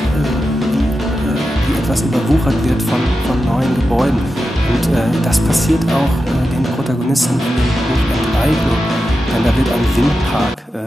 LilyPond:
<<
  \new Staff \with { instrumentName = "Distorted electric guitar" } { \clef bass \time 4/4 \key a \major \tempo 4 = 159 <d a>8 <d a>8 <d a>8 <d a>8 <d a>8 <d a>8 <d a>8 <d a d'>8 | <a, e a>8 <a, e>8 <a, e>8 <a, e>8 <a, e>8 <a, e>8 <a, e>8 <a, e a>8 | <fis, cis fis>8 <fis, cis>8 <fis, cis>8 <fis, cis>8 <fis, cis>8 <fis, cis>8 <fis, cis>8 <fis, cis fis>8 | <a, e a>8 <a, e>8 <a, e>8 <a, e>8 <a, e>8 <a, e>8 <a, e>8 <e, b, e>8 |
<e, b,>8 <e, b,>8 <e, b,>8 <e, b,>8 <e, b,>8 <e, b,>8 <e, b,>8 <e, b, e>8 | <a, e a>8 <a, e a>8 <a, e a>8 <a, e a>8 <a, e a>8 <a, e a>8 <a, e a>8 <a, e a>8 | <fis, cis fis>8 <fis, cis fis>8 <fis, cis fis>8 <fis, cis fis>8 <fis, cis fis>8 <fis, cis fis>8 <fis, cis fis>8 <b, fis b>8 | }
  \new Staff \with { instrumentName = "Picked electric bass" } { \clef bass \time 4/4 \key a \major d,8 d,8 d,8 d,8 d,8 d8 d,4 | a,,4 a,,8 a,,8 a,,8 a,,8 a,,8 a,,8 | fis,,8 fis,,8 fis,,8 fis,,8 fis,,8 fis,8 gis,,4 | a,,4 a,,8 a,,8 a,,8 a,,8 a,,8 e,,8 |
e,,8 e,,8 e,,8 gis,,8 r2 | a,,8 a,,8 cis,8 d,8 a,,8 a,,8 a,,8 a,,8 | fis,,8 fis,,8 a,,8 b,,8 fis,,8 fis,,8 fis,,8 b,,8 | }
  \new DrumStaff \with { instrumentName = "Drums" } \drummode { \time 4/4 <hho bd>8 sn16 bd16 <hho bd>8 sn8 <hho bd>8 sn16 bd16 <hho bd>8 sn8 | <hho bd>8 sn16 bd16 <hho bd>8 sn8 <hho bd>8 sn16 bd16 <hho bd>8 sn8 | <hho bd>8 sn16 bd16 <hho bd>8 sn8 <hho bd>8 sn16 bd16 <hho bd>8 sn8 | <hho bd>8 sn16 bd16 <hho bd>8 sn8 <hho bd>8 sn16 bd16 <hho bd>8 sn8 |
<hho bd>8 sn16 bd16 <hho bd>8 sn8 r4 sn8 sn8 | <cymc bd>8 sn8 <bd cymr>8 sn8 <bd cymr>8 sn16 bd16 <bd cymr>8 sn8 | <bd cymr>8 sn8 <bd cymr>8 sn8 <bd cymr>8 sn16 bd16 <bd cymr>8 sn8 | }
>>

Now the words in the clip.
äh, wie, äh, wie etwas überwuchert wird von, von neuen Gebäuden. Und äh, das passiert auch den Protagonisten in dem Buch Enteignung, denn da wird ein Windpark